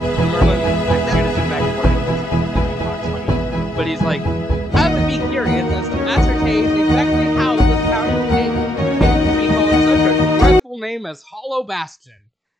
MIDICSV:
0, 0, Header, 1, 10, 480
1, 0, Start_track
1, 0, Tempo, 473934
1, 422, Time_signature, 6, 3, 24, 8
1, 2345, Tempo, 483871
1, 5225, Tempo, 473560
1, 10676, End_track
2, 0, Start_track
2, 0, Title_t, "Violin section"
2, 0, Program_c, 0, 48
2, 187, Note_on_c, 0, 80, 58
2, 268, Note_off_c, 0, 80, 0
2, 415, Note_on_c, 0, 80, 69
2, 496, Note_off_c, 0, 80, 0
2, 650, Note_on_c, 0, 80, 60
2, 731, Note_off_c, 0, 80, 0
2, 895, Note_on_c, 0, 80, 56
2, 976, Note_off_c, 0, 80, 0
2, 1124, Note_on_c, 0, 80, 58
2, 1205, Note_off_c, 0, 80, 0
2, 1375, Note_on_c, 0, 80, 54
2, 1456, Note_off_c, 0, 80, 0
2, 1618, Note_on_c, 0, 80, 54
2, 1699, Note_off_c, 0, 80, 0
2, 1850, Note_on_c, 0, 80, 63
2, 1931, Note_off_c, 0, 80, 0
2, 2094, Note_on_c, 0, 80, 50
2, 2175, Note_off_c, 0, 80, 0
2, 2329, Note_on_c, 0, 80, 46
2, 2409, Note_off_c, 0, 80, 0
2, 2572, Note_on_c, 0, 80, 48
2, 2652, Note_off_c, 0, 80, 0
2, 2813, Note_on_c, 0, 80, 42
2, 2893, Note_off_c, 0, 80, 0
2, 3047, Note_on_c, 0, 80, 39
2, 3126, Note_off_c, 0, 80, 0
2, 3294, Note_on_c, 0, 80, 43
2, 3373, Note_off_c, 0, 80, 0
2, 3535, Note_on_c, 0, 80, 37
2, 3615, Note_off_c, 0, 80, 0
2, 3777, Note_on_c, 0, 80, 32
2, 3857, Note_off_c, 0, 80, 0
2, 4013, Note_on_c, 0, 80, 36
2, 4093, Note_off_c, 0, 80, 0
2, 4257, Note_on_c, 0, 80, 31
2, 4336, Note_off_c, 0, 80, 0
2, 4506, Note_on_c, 0, 80, 30
2, 4586, Note_off_c, 0, 80, 0
2, 4740, Note_on_c, 0, 78, 57
2, 4966, Note_off_c, 0, 78, 0
2, 4982, Note_on_c, 0, 78, 36
2, 5061, Note_off_c, 0, 78, 0
2, 5215, Note_on_c, 0, 75, 46
2, 5296, Note_off_c, 0, 75, 0
2, 5450, Note_on_c, 0, 78, 53
2, 5681, Note_off_c, 0, 78, 0
2, 5694, Note_on_c, 0, 78, 44
2, 5775, Note_off_c, 0, 78, 0
2, 5927, Note_on_c, 0, 75, 42
2, 6008, Note_off_c, 0, 75, 0
2, 6173, Note_on_c, 0, 78, 56
2, 6405, Note_off_c, 0, 78, 0
2, 6418, Note_on_c, 0, 78, 35
2, 6499, Note_off_c, 0, 78, 0
2, 6663, Note_on_c, 0, 75, 43
2, 6744, Note_off_c, 0, 75, 0
2, 6909, Note_on_c, 0, 78, 59
2, 7135, Note_off_c, 0, 78, 0
2, 7152, Note_on_c, 0, 78, 43
2, 7233, Note_off_c, 0, 78, 0
2, 7386, Note_on_c, 0, 75, 50
2, 7467, Note_off_c, 0, 75, 0
2, 7631, Note_on_c, 0, 78, 67
2, 7857, Note_off_c, 0, 78, 0
2, 7874, Note_on_c, 0, 78, 49
2, 7955, Note_off_c, 0, 78, 0
2, 8109, Note_on_c, 0, 75, 51
2, 8190, Note_off_c, 0, 75, 0
2, 8346, Note_on_c, 0, 78, 61
2, 8573, Note_off_c, 0, 78, 0
2, 8596, Note_on_c, 0, 78, 47
2, 8677, Note_off_c, 0, 78, 0
2, 8829, Note_on_c, 0, 75, 57
2, 8911, Note_off_c, 0, 75, 0
2, 9070, Note_on_c, 0, 78, 66
2, 9293, Note_off_c, 0, 78, 0
2, 9311, Note_on_c, 0, 78, 52
2, 9392, Note_off_c, 0, 78, 0
2, 9551, Note_on_c, 0, 75, 48
2, 9632, Note_off_c, 0, 75, 0
2, 9788, Note_on_c, 0, 78, 68
2, 10010, Note_off_c, 0, 78, 0
2, 10022, Note_on_c, 0, 78, 65
2, 10103, Note_off_c, 0, 78, 0
2, 10249, Note_on_c, 0, 75, 66
2, 10330, Note_off_c, 0, 75, 0
2, 10492, Note_on_c, 0, 78, 81
2, 10676, Note_off_c, 0, 78, 0
2, 10676, End_track
3, 0, Start_track
3, 0, Title_t, "Violin section"
3, 0, Program_c, 1, 48
3, 180, Note_on_c, 1, 71, 63
3, 261, Note_off_c, 1, 71, 0
3, 412, Note_on_c, 1, 71, 72
3, 493, Note_off_c, 1, 71, 0
3, 653, Note_on_c, 1, 71, 56
3, 734, Note_off_c, 1, 71, 0
3, 895, Note_on_c, 1, 71, 64
3, 976, Note_off_c, 1, 71, 0
3, 1140, Note_on_c, 1, 71, 58
3, 1221, Note_off_c, 1, 71, 0
3, 1379, Note_on_c, 1, 71, 58
3, 1460, Note_off_c, 1, 71, 0
3, 1613, Note_on_c, 1, 71, 56
3, 1695, Note_off_c, 1, 71, 0
3, 1859, Note_on_c, 1, 71, 59
3, 1940, Note_off_c, 1, 71, 0
3, 2090, Note_on_c, 1, 71, 51
3, 2171, Note_off_c, 1, 71, 0
3, 2341, Note_on_c, 1, 71, 48
3, 2420, Note_off_c, 1, 71, 0
3, 2583, Note_on_c, 1, 71, 47
3, 2662, Note_off_c, 1, 71, 0
3, 2818, Note_on_c, 1, 71, 46
3, 2897, Note_off_c, 1, 71, 0
3, 3058, Note_on_c, 1, 71, 38
3, 3137, Note_off_c, 1, 71, 0
3, 3303, Note_on_c, 1, 71, 43
3, 3383, Note_off_c, 1, 71, 0
3, 3544, Note_on_c, 1, 71, 35
3, 3624, Note_off_c, 1, 71, 0
3, 3779, Note_on_c, 1, 71, 35
3, 3859, Note_off_c, 1, 71, 0
3, 4029, Note_on_c, 1, 71, 33
3, 4108, Note_off_c, 1, 71, 0
3, 4272, Note_on_c, 1, 71, 34
3, 4351, Note_off_c, 1, 71, 0
3, 4511, Note_on_c, 1, 71, 32
3, 4591, Note_off_c, 1, 71, 0
3, 4745, Note_on_c, 1, 75, 57
3, 5189, Note_off_c, 1, 75, 0
3, 5221, Note_on_c, 1, 71, 50
3, 5464, Note_off_c, 1, 71, 0
3, 5471, Note_on_c, 1, 70, 50
3, 5941, Note_off_c, 1, 70, 0
3, 5946, Note_on_c, 1, 73, 57
3, 6189, Note_off_c, 1, 73, 0
3, 6193, Note_on_c, 1, 75, 52
3, 7629, Note_off_c, 1, 75, 0
3, 7641, Note_on_c, 1, 75, 66
3, 8109, Note_off_c, 1, 75, 0
3, 8119, Note_on_c, 1, 71, 63
3, 8349, Note_on_c, 1, 70, 57
3, 8357, Note_off_c, 1, 71, 0
3, 8830, Note_off_c, 1, 70, 0
3, 8837, Note_on_c, 1, 73, 68
3, 9068, Note_off_c, 1, 73, 0
3, 9069, Note_on_c, 1, 75, 75
3, 10490, Note_on_c, 1, 78, 87
3, 10503, Note_off_c, 1, 75, 0
3, 10676, Note_off_c, 1, 78, 0
3, 10676, End_track
4, 0, Start_track
4, 0, Title_t, "String section"
4, 0, Program_c, 2, 48
4, 0, Note_on_c, 2, 59, 89
4, 0, Note_on_c, 2, 68, 90
4, 0, Note_on_c, 2, 71, 91
4, 0, Note_on_c, 2, 76, 90
4, 3294, Note_off_c, 2, 68, 0
4, 3295, Note_off_c, 2, 71, 0
4, 3296, Note_off_c, 2, 76, 0
4, 3299, Note_off_c, 2, 59, 0
4, 3306, Note_on_c, 2, 68, 50
4, 3307, Note_on_c, 2, 71, 50
4, 3307, Note_on_c, 2, 76, 55
4, 3311, Note_on_c, 2, 59, 53
4, 4711, Note_off_c, 2, 68, 0
4, 4712, Note_off_c, 2, 71, 0
4, 4712, Note_off_c, 2, 76, 0
4, 4714, Note_off_c, 2, 59, 0
4, 4750, Note_on_c, 2, 63, 57
4, 4751, Note_on_c, 2, 75, 56
4, 4752, Note_on_c, 2, 66, 58
4, 4753, Note_on_c, 2, 70, 57
4, 9031, Note_off_c, 2, 63, 0
4, 9031, Note_off_c, 2, 66, 0
4, 9031, Note_off_c, 2, 75, 0
4, 9032, Note_off_c, 2, 70, 0
4, 9069, Note_on_c, 2, 63, 81
4, 9072, Note_on_c, 2, 70, 79
4, 9076, Note_on_c, 2, 75, 79
4, 9077, Note_on_c, 2, 66, 75
4, 10465, Note_off_c, 2, 70, 0
4, 10499, Note_on_c, 2, 71, 91
4, 10676, Note_off_c, 2, 63, 0
4, 10676, Note_off_c, 2, 66, 0
4, 10676, Note_off_c, 2, 71, 0
4, 10676, Note_off_c, 2, 75, 0
4, 10676, End_track
5, 0, Start_track
5, 0, Title_t, "Viola section"
5, 0, Program_c, 3, 48
5, 188, Note_on_c, 3, 64, 55
5, 270, Note_off_c, 3, 64, 0
5, 421, Note_on_c, 3, 64, 70
5, 502, Note_off_c, 3, 64, 0
5, 665, Note_on_c, 3, 64, 55
5, 746, Note_off_c, 3, 64, 0
5, 901, Note_on_c, 3, 64, 61
5, 982, Note_off_c, 3, 64, 0
5, 1137, Note_on_c, 3, 64, 68
5, 1218, Note_off_c, 3, 64, 0
5, 1382, Note_on_c, 3, 64, 55
5, 1463, Note_off_c, 3, 64, 0
5, 1627, Note_on_c, 3, 64, 56
5, 1708, Note_off_c, 3, 64, 0
5, 1871, Note_on_c, 3, 64, 68
5, 1952, Note_off_c, 3, 64, 0
5, 2112, Note_on_c, 3, 64, 48
5, 2193, Note_off_c, 3, 64, 0
5, 2353, Note_on_c, 3, 64, 47
5, 2432, Note_off_c, 3, 64, 0
5, 2586, Note_on_c, 3, 64, 52
5, 2666, Note_off_c, 3, 64, 0
5, 2827, Note_on_c, 3, 64, 40
5, 2907, Note_off_c, 3, 64, 0
5, 3057, Note_on_c, 3, 64, 34
5, 3137, Note_off_c, 3, 64, 0
5, 3304, Note_on_c, 3, 64, 43
5, 3383, Note_off_c, 3, 64, 0
5, 3552, Note_on_c, 3, 64, 33
5, 3631, Note_off_c, 3, 64, 0
5, 3793, Note_on_c, 3, 64, 33
5, 3872, Note_off_c, 3, 64, 0
5, 4026, Note_on_c, 3, 64, 39
5, 4105, Note_off_c, 3, 64, 0
5, 4273, Note_on_c, 3, 64, 34
5, 4352, Note_off_c, 3, 64, 0
5, 4507, Note_on_c, 3, 64, 29
5, 4587, Note_off_c, 3, 64, 0
5, 4748, Note_on_c, 3, 63, 54
5, 5190, Note_off_c, 3, 63, 0
5, 5220, Note_on_c, 3, 59, 46
5, 5458, Note_on_c, 3, 58, 51
5, 5459, Note_off_c, 3, 59, 0
5, 5944, Note_off_c, 3, 58, 0
5, 5951, Note_on_c, 3, 61, 50
5, 6186, Note_off_c, 3, 61, 0
5, 6190, Note_on_c, 3, 63, 58
5, 7607, Note_off_c, 3, 63, 0
5, 7647, Note_on_c, 3, 63, 67
5, 8111, Note_off_c, 3, 63, 0
5, 8117, Note_on_c, 3, 59, 62
5, 8356, Note_off_c, 3, 59, 0
5, 8363, Note_on_c, 3, 58, 56
5, 8828, Note_off_c, 3, 58, 0
5, 8829, Note_on_c, 3, 61, 61
5, 9064, Note_on_c, 3, 63, 69
5, 9069, Note_off_c, 3, 61, 0
5, 10472, Note_off_c, 3, 63, 0
5, 10500, Note_on_c, 3, 66, 83
5, 10676, Note_off_c, 3, 66, 0
5, 10676, End_track
6, 0, Start_track
6, 0, Title_t, "French horn section"
6, 0, Program_c, 4, 60
6, 184, Note_on_c, 4, 59, 73
6, 184, Note_on_c, 4, 68, 71
6, 267, Note_off_c, 4, 59, 0
6, 267, Note_off_c, 4, 68, 0
6, 900, Note_on_c, 4, 59, 66
6, 908, Note_on_c, 4, 68, 66
6, 984, Note_off_c, 4, 59, 0
6, 989, Note_off_c, 4, 68, 0
6, 1633, Note_on_c, 4, 68, 61
6, 1634, Note_on_c, 4, 59, 62
6, 1713, Note_off_c, 4, 59, 0
6, 1713, Note_off_c, 4, 68, 0
6, 2349, Note_on_c, 4, 59, 53
6, 2349, Note_on_c, 4, 68, 51
6, 2430, Note_off_c, 4, 59, 0
6, 2430, Note_off_c, 4, 68, 0
6, 3055, Note_on_c, 4, 59, 47
6, 3061, Note_on_c, 4, 68, 51
6, 3142, Note_off_c, 4, 59, 0
6, 3146, Note_off_c, 4, 68, 0
6, 3785, Note_on_c, 4, 68, 43
6, 3786, Note_on_c, 4, 59, 37
6, 3870, Note_off_c, 4, 68, 0
6, 3871, Note_off_c, 4, 59, 0
6, 4509, Note_on_c, 4, 68, 38
6, 4515, Note_on_c, 4, 59, 37
6, 4594, Note_off_c, 4, 68, 0
6, 4598, Note_off_c, 4, 59, 0
6, 4744, Note_on_c, 4, 63, 72
6, 5188, Note_off_c, 4, 63, 0
6, 5214, Note_on_c, 4, 59, 59
6, 5446, Note_on_c, 4, 58, 53
6, 5460, Note_off_c, 4, 59, 0
6, 5938, Note_off_c, 4, 58, 0
6, 5954, Note_on_c, 4, 61, 62
6, 6192, Note_off_c, 4, 61, 0
6, 6201, Note_on_c, 4, 63, 79
6, 7621, Note_off_c, 4, 63, 0
6, 7633, Note_on_c, 4, 63, 82
6, 8105, Note_off_c, 4, 63, 0
6, 8111, Note_on_c, 4, 59, 67
6, 8331, Note_on_c, 4, 58, 67
6, 8348, Note_off_c, 4, 59, 0
6, 8814, Note_on_c, 4, 61, 82
6, 8821, Note_off_c, 4, 58, 0
6, 9062, Note_off_c, 4, 61, 0
6, 9072, Note_on_c, 4, 63, 89
6, 10505, Note_off_c, 4, 63, 0
6, 10508, Note_on_c, 4, 66, 124
6, 10676, Note_off_c, 4, 66, 0
6, 10676, End_track
7, 0, Start_track
7, 0, Title_t, "Timpani"
7, 0, Program_c, 5, 47
7, 4745, Note_on_c, 5, 51, 64
7, 5423, Note_off_c, 5, 51, 0
7, 10676, End_track
8, 0, Start_track
8, 0, Title_t, "Cello section"
8, 0, Program_c, 6, 48
8, 173, Note_on_c, 6, 40, 66
8, 254, Note_off_c, 6, 40, 0
8, 411, Note_on_c, 6, 40, 68
8, 492, Note_off_c, 6, 40, 0
8, 650, Note_on_c, 6, 40, 68
8, 731, Note_off_c, 6, 40, 0
8, 885, Note_on_c, 6, 40, 70
8, 966, Note_off_c, 6, 40, 0
8, 1124, Note_on_c, 6, 40, 72
8, 1205, Note_off_c, 6, 40, 0
8, 1368, Note_on_c, 6, 40, 57
8, 1449, Note_off_c, 6, 40, 0
8, 1611, Note_on_c, 6, 40, 60
8, 1692, Note_off_c, 6, 40, 0
8, 1858, Note_on_c, 6, 40, 68
8, 1939, Note_off_c, 6, 40, 0
8, 2100, Note_on_c, 6, 40, 58
8, 2181, Note_off_c, 6, 40, 0
8, 2343, Note_on_c, 6, 40, 58
8, 2423, Note_off_c, 6, 40, 0
8, 2578, Note_on_c, 6, 40, 58
8, 2657, Note_off_c, 6, 40, 0
8, 2821, Note_on_c, 6, 40, 47
8, 2900, Note_off_c, 6, 40, 0
8, 3070, Note_on_c, 6, 40, 40
8, 3150, Note_off_c, 6, 40, 0
8, 3310, Note_on_c, 6, 40, 44
8, 3390, Note_off_c, 6, 40, 0
8, 3548, Note_on_c, 6, 40, 42
8, 3628, Note_off_c, 6, 40, 0
8, 3787, Note_on_c, 6, 40, 39
8, 3866, Note_off_c, 6, 40, 0
8, 4033, Note_on_c, 6, 40, 41
8, 4112, Note_off_c, 6, 40, 0
8, 4265, Note_on_c, 6, 40, 38
8, 4344, Note_off_c, 6, 40, 0
8, 4511, Note_on_c, 6, 40, 31
8, 4591, Note_off_c, 6, 40, 0
8, 4752, Note_on_c, 6, 39, 54
8, 4831, Note_off_c, 6, 39, 0
8, 4988, Note_on_c, 6, 39, 43
8, 5068, Note_off_c, 6, 39, 0
8, 5222, Note_on_c, 6, 39, 47
8, 5303, Note_off_c, 6, 39, 0
8, 5466, Note_on_c, 6, 39, 59
8, 5547, Note_off_c, 6, 39, 0
8, 5707, Note_on_c, 6, 39, 39
8, 5788, Note_off_c, 6, 39, 0
8, 5948, Note_on_c, 6, 39, 38
8, 6029, Note_off_c, 6, 39, 0
8, 6183, Note_on_c, 6, 39, 61
8, 6265, Note_off_c, 6, 39, 0
8, 6431, Note_on_c, 6, 39, 47
8, 6512, Note_off_c, 6, 39, 0
8, 6680, Note_on_c, 6, 39, 41
8, 6761, Note_off_c, 6, 39, 0
8, 6920, Note_on_c, 6, 39, 61
8, 7002, Note_off_c, 6, 39, 0
8, 7154, Note_on_c, 6, 39, 44
8, 7235, Note_off_c, 6, 39, 0
8, 7392, Note_on_c, 6, 39, 36
8, 7473, Note_off_c, 6, 39, 0
8, 7637, Note_on_c, 6, 39, 66
8, 7719, Note_off_c, 6, 39, 0
8, 7877, Note_on_c, 6, 39, 44
8, 7958, Note_off_c, 6, 39, 0
8, 8115, Note_on_c, 6, 39, 47
8, 8196, Note_off_c, 6, 39, 0
8, 8357, Note_on_c, 6, 39, 70
8, 8438, Note_off_c, 6, 39, 0
8, 8598, Note_on_c, 6, 39, 51
8, 8679, Note_off_c, 6, 39, 0
8, 8837, Note_on_c, 6, 39, 48
8, 8918, Note_off_c, 6, 39, 0
8, 9077, Note_on_c, 6, 39, 76
8, 9158, Note_off_c, 6, 39, 0
8, 9309, Note_on_c, 6, 39, 59
8, 9390, Note_off_c, 6, 39, 0
8, 9549, Note_on_c, 6, 39, 63
8, 9630, Note_off_c, 6, 39, 0
8, 9786, Note_on_c, 6, 39, 76
8, 9867, Note_off_c, 6, 39, 0
8, 10015, Note_on_c, 6, 39, 51
8, 10096, Note_off_c, 6, 39, 0
8, 10260, Note_on_c, 6, 39, 54
8, 10341, Note_off_c, 6, 39, 0
8, 10496, Note_on_c, 6, 39, 81
8, 10577, Note_off_c, 6, 39, 0
8, 10676, End_track
9, 0, Start_track
9, 0, Title_t, "Double bass section"
9, 0, Program_c, 7, 48
9, 180, Note_on_c, 7, 28, 69
9, 261, Note_off_c, 7, 28, 0
9, 414, Note_on_c, 7, 28, 80
9, 495, Note_off_c, 7, 28, 0
9, 661, Note_on_c, 7, 28, 70
9, 742, Note_off_c, 7, 28, 0
9, 903, Note_on_c, 7, 28, 62
9, 984, Note_off_c, 7, 28, 0
9, 1139, Note_on_c, 7, 28, 69
9, 1220, Note_off_c, 7, 28, 0
9, 1389, Note_on_c, 7, 28, 60
9, 1470, Note_off_c, 7, 28, 0
9, 1623, Note_on_c, 7, 28, 65
9, 1704, Note_off_c, 7, 28, 0
9, 1870, Note_on_c, 7, 28, 70
9, 1951, Note_off_c, 7, 28, 0
9, 2111, Note_on_c, 7, 28, 56
9, 2192, Note_off_c, 7, 28, 0
9, 2354, Note_on_c, 7, 28, 52
9, 2433, Note_off_c, 7, 28, 0
9, 2595, Note_on_c, 7, 28, 56
9, 2674, Note_off_c, 7, 28, 0
9, 2830, Note_on_c, 7, 28, 44
9, 2909, Note_off_c, 7, 28, 0
9, 3082, Note_on_c, 7, 28, 47
9, 3162, Note_off_c, 7, 28, 0
9, 3309, Note_on_c, 7, 28, 45
9, 3389, Note_off_c, 7, 28, 0
9, 3551, Note_on_c, 7, 28, 41
9, 3630, Note_off_c, 7, 28, 0
9, 3789, Note_on_c, 7, 28, 37
9, 3868, Note_off_c, 7, 28, 0
9, 4036, Note_on_c, 7, 28, 40
9, 4115, Note_off_c, 7, 28, 0
9, 4273, Note_on_c, 7, 28, 37
9, 4353, Note_off_c, 7, 28, 0
9, 4511, Note_on_c, 7, 28, 37
9, 4590, Note_off_c, 7, 28, 0
9, 4750, Note_on_c, 7, 39, 53
9, 4829, Note_off_c, 7, 39, 0
9, 4986, Note_on_c, 7, 39, 41
9, 5065, Note_off_c, 7, 39, 0
9, 5231, Note_on_c, 7, 39, 41
9, 5313, Note_off_c, 7, 39, 0
9, 5460, Note_on_c, 7, 39, 65
9, 5541, Note_off_c, 7, 39, 0
9, 5708, Note_on_c, 7, 39, 38
9, 5789, Note_off_c, 7, 39, 0
9, 5951, Note_on_c, 7, 39, 43
9, 6032, Note_off_c, 7, 39, 0
9, 6193, Note_on_c, 7, 39, 63
9, 6274, Note_off_c, 7, 39, 0
9, 6430, Note_on_c, 7, 39, 41
9, 6511, Note_off_c, 7, 39, 0
9, 6671, Note_on_c, 7, 39, 37
9, 6752, Note_off_c, 7, 39, 0
9, 6913, Note_on_c, 7, 39, 63
9, 6994, Note_off_c, 7, 39, 0
9, 7156, Note_on_c, 7, 39, 44
9, 7237, Note_off_c, 7, 39, 0
9, 7395, Note_on_c, 7, 39, 50
9, 7477, Note_off_c, 7, 39, 0
9, 7642, Note_on_c, 7, 39, 68
9, 7723, Note_off_c, 7, 39, 0
9, 7882, Note_on_c, 7, 39, 45
9, 7963, Note_off_c, 7, 39, 0
9, 8123, Note_on_c, 7, 39, 43
9, 8204, Note_off_c, 7, 39, 0
9, 8355, Note_on_c, 7, 39, 74
9, 8436, Note_off_c, 7, 39, 0
9, 8600, Note_on_c, 7, 39, 45
9, 8682, Note_off_c, 7, 39, 0
9, 8841, Note_on_c, 7, 39, 57
9, 8922, Note_off_c, 7, 39, 0
9, 9071, Note_on_c, 7, 39, 72
9, 9152, Note_off_c, 7, 39, 0
9, 9301, Note_on_c, 7, 39, 50
9, 9382, Note_off_c, 7, 39, 0
9, 9544, Note_on_c, 7, 39, 58
9, 9625, Note_off_c, 7, 39, 0
9, 9781, Note_on_c, 7, 39, 81
9, 9862, Note_off_c, 7, 39, 0
9, 10024, Note_on_c, 7, 39, 53
9, 10105, Note_off_c, 7, 39, 0
9, 10260, Note_on_c, 7, 39, 59
9, 10341, Note_off_c, 7, 39, 0
9, 10502, Note_on_c, 7, 39, 82
9, 10583, Note_off_c, 7, 39, 0
9, 10676, End_track
10, 0, Start_track
10, 0, Title_t, "Taiko and cinematic ensemble drums"
10, 421, Note_on_c, 9, 41, 103
10, 522, Note_off_c, 9, 41, 0
10, 1139, Note_on_c, 9, 41, 76
10, 1241, Note_off_c, 9, 41, 0
10, 1863, Note_on_c, 9, 41, 95
10, 1964, Note_off_c, 9, 41, 0
10, 2578, Note_on_c, 9, 41, 72
10, 2677, Note_off_c, 9, 41, 0
10, 3303, Note_on_c, 9, 41, 89
10, 3402, Note_off_c, 9, 41, 0
10, 4025, Note_on_c, 9, 48, 64
10, 4124, Note_off_c, 9, 48, 0
10, 4270, Note_on_c, 9, 45, 66
10, 4369, Note_off_c, 9, 45, 0
10, 4508, Note_on_c, 9, 43, 70
10, 4608, Note_off_c, 9, 43, 0
10, 4751, Note_on_c, 9, 41, 91
10, 4850, Note_off_c, 9, 41, 0
10, 6190, Note_on_c, 9, 41, 96
10, 6292, Note_off_c, 9, 41, 0
10, 7641, Note_on_c, 9, 41, 96
10, 7742, Note_off_c, 9, 41, 0
10, 9072, Note_on_c, 9, 41, 94
10, 9174, Note_off_c, 9, 41, 0
10, 10498, Note_on_c, 9, 41, 98
10, 10599, Note_off_c, 9, 41, 0
10, 10676, End_track
0, 0, End_of_file